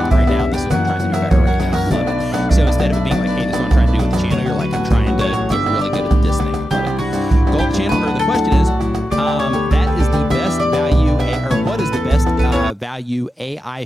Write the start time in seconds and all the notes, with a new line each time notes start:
Already playing: B3 D4 G4
0.10 E2 B2 E4 G4 B4 D5 E5, pandeiro, shaker, surdo
0.27 B3 D4 G4 B4 D5, pandeiro, tamborim, shaker
0.40 muted cavaquinho stroke, pandeiro, tamborim
0.53 G4 B4 D5 G5, pandeiro, shaker
0.71 F#2 E3 A#3 C#4 E4 A#4 C#5 F#5, pandeiro, tamborim, shaker, surdo
0.87 A#4 C#5 F#5, pandeiro, shaker
1.00 E3 A#3 C#4, muted cavaquinho stroke, pandeiro, shaker
1.13 A#4 C#5 E5 F#5, pandeiro, tamborim, shaker
1.30 F#2 C#3 E3 A#3 C#4 C#5, pandeiro, tamborim, shaker, surdo
1.47 A#4 C#5 F#5, pandeiro, shaker
1.60 E3 A#3 C#4 E4 A#4 C#5 F#5, pandeiro, tamborim, shaker
1.73 F#2 A#4 C#5 F#5, pandeiro, tamborim, shaker
1.90 B1 B2 F#3 A3 D4 A4 B4 D5, pandeiro, shaker, surdo
2.06 A4 B4 D5, pandeiro, tamborim, shaker
2.20 pandeiro
2.32 B1 F#3 A3 D4 A4 B4 D5 F#5, pandeiro, tamborim, shaker
2.50 B1 F#2 D4 A4 B4 D5, pandeiro, shaker, surdo
2.66 A4 B4 D5, pandeiro, tamborim, shaker
2.80 F#3 A3 D4, muted cavaquinho stroke, pandeiro, tamborim
2.92 A4 B4 D5 E5, pandeiro, shaker
3.09 B1 B2 F#3 A3 D4 A4 B4 D5, pandeiro, tamborim, shaker, surdo
3.27 A4 B4 D5, pandeiro, shaker
3.40 muted cavaquinho stroke, pandeiro
3.53 F#3 A3 D4 A4 B4 D5, pandeiro, tamborim, shaker
3.71 B1 F#2, pandeiro, tamborim, shaker, surdo
3.86 A4 B4 D5, pandeiro, shaker
3.99 F#3 A3 D4 A4 B4 D5, pandeiro, tamborim, shaker
4.13 F#2 A4 B4 D5, pandeiro, tamborim, shaker
4.30 D2 D3 F#3 A3 C#4 D4 F#4 A4 C#5 F#5, pandeiro, shaker, surdo
4.46 F#3 A3 C#4 A4 C#5 F#5, pandeiro, tamborim, shaker
4.59 F#3 A3 C#4 B4, muted cavaquinho stroke, pandeiro
4.73 A1 A4 C#5 F#5, pandeiro, shaker
4.90 A1 A2 D4 A4 C#5 F#5, pandeiro, shaker, surdo
5.06 F#3 A3 C#4 A4 C#5 F#5, pandeiro, tamborim, shaker
5.19 D4 A4 C#5 F#5, pandeiro, shaker
5.33 A1 A4 C#5 F#5, pandeiro, shaker
5.50 G1 G2 G3 B3 D4 G4 B4 D5 E5, pandeiro, tamborim, shaker, surdo
5.66 G4 B4 D5, pandeiro, tamborim, shaker
5.79 D5, muted cavaquinho stroke, pandeiro
5.93 G1 G4 B4 D5, pandeiro, tamborim, shaker
6.10 D2 D3 G3 B3 D4, pandeiro, tamborim, shaker, surdo
6.27 G4 B4 D5, pandeiro, shaker
6.39 G3 B3 D4 G4 B4 D5, pandeiro, tamborim
6.54 pandeiro, tamborim, shaker
6.71 C2 C3 G3 C4 D4 E4 G4 C5 D5, pandeiro, shaker, surdo
6.87 G3 C4 D4 G4 C5 D5, pandeiro, tamborim, shaker
6.99 G3 C4 D4 F#4, muted cavaquinho stroke, pandeiro
7.13 G2 G4 C5 D5, pandeiro, shaker
7.30 G2 D4 G4 C5 D5, pandeiro, shaker, surdo
7.46 G3 C4 D4 G4 C5 D5, pandeiro, tamborim, shaker
7.59 D4 G4 C5 D5, pandeiro, shaker, surdo
7.72 G2 G4 C5 D5, pandeiro, shaker
7.89 D2 D3 F#3 A3 D4 E4 A4 B4 D5 F#5, pandeiro, tamborim, shaker, surdo
8.06 A4 D5 F#5, pandeiro, tamborim, shaker
8.19 A4, muted cavaquinho stroke, pandeiro, shaker
8.33 D2 F#3 A3 E4 A4 D5 F#5, pandeiro, tamborim, shaker
8.51 A1 A2 F#3 A3 E4 F#4, pandeiro, tamborim, shaker, surdo
8.67 A4 D5 F#5, pandeiro, shaker
8.80 F#3 A3 E4 A4 D5 F#5, pandeiro, tamborim, shaker
8.95 pandeiro, tamborim, shaker
9.10 D2 D3 B3 D4 G4 A4 B4 D5 G5, pandeiro, shaker, surdo
9.26 A4 B4 G5, pandeiro, tamborim, shaker
9.39 C#5, muted cavaquinho stroke, pandeiro
9.53 D2 B3 G4 A4 B4 G5, pandeiro, shaker
9.70 D2 D3 D4 A4 B4 G5, pandeiro, shaker, surdo
9.86 A4 B4 G5, pandeiro, tamborim, shaker
9.99 B3 D4 G4 A4 B4 D5 G5, pandeiro, surdo
10.13 D2 A4 B4 G5, pandeiro, shaker
10.30 E2 E3 D4 E4 G4 B4 D5 E5, pandeiro, tamborim, shaker, surdo
10.46 G4 B4 D5, pandeiro, tamborim, shaker
10.59 D5, muted cavaquinho stroke, pandeiro
10.72 E2 D4 G4 B4 D5, pandeiro, tamborim, shaker
10.90 B1 B2, pandeiro, tamborim, shaker, surdo
11.05 G4 B4 D5, pandeiro, shaker
11.18 D4 E4 G4 B4 D5 E5, pandeiro, tamborim
11.33 pandeiro, tamborim, shaker
11.50 A1 A3 C#4 E4 A4 B4 C#5 A5, pandeiro, shaker, surdo
11.66 B4 C#5 A5, pandeiro, tamborim, shaker
11.79 C#4 E4 B4, muted cavaquinho stroke, pandeiro
11.92 E2 A4 B4 C#5 A5, pandeiro, shaker
12.09 E2 E3 A4 B4 C#5 A5, pandeiro, shaker, surdo
12.25 C#4 E4 B4 C#5 A5, pandeiro, tamborim, shaker
12.38 A4 B4 C#5 A5, pandeiro, surdo
12.52 E2 C#4 E4 B4 C#5 A5, pandeiro, shaker